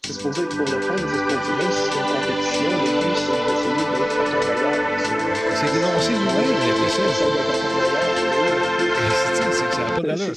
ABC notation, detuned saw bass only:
X:1
M:4/4
L:1/16
Q:1/4=96
K:Gmix
V:1 name="Detuned saw bass" clef=bass
G,,, G,,, z G,,, G,,, z D,, G,,, G,,, G,,, z G,,, G,,, z G,,, G,,, | G,,, G,,, z G,,, G,,, z G,,, G,,, G,,, G,,, z G,,, G,,, z G,,, G,,, | A,,, A,,, z A,,, A,,, z E,, A,,, A,,, A,,, z A,,, A,,, z A,,, A,,, | F,,, F,,, z F,,, F,,, z F,,, F,,, F,,, F,,, z F,,, F,,, z F,,, F,,, |]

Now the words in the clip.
C'est supposé être pour le fun. C'est supposé, même si c'est une compétition, le but, c'est d'essayer d'être à ton meilleur. Mais il s'est dénoncé lui-même, l'imbécile. Essaye d'être à ton meilleur. Mais oui, en plus. ça n'a pas d'allure.